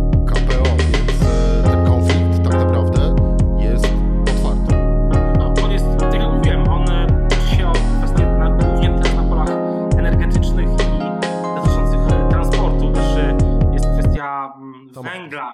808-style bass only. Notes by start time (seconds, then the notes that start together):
Already playing: D#1
0.13 D#1
0.57 D#2
0.90 D#1
1.22 F1
1.65 F2
2.96 F1
4.70 D#1
5.13 D#1
6.44 D#1
7.09 D#1
7.53 D#1
7.96 C#1
8.18 F1
8.61 F1
9.92 D#1
11.66 D#1
12.09 D#1
12.96 F1
13.39 D#1
14.05 D#1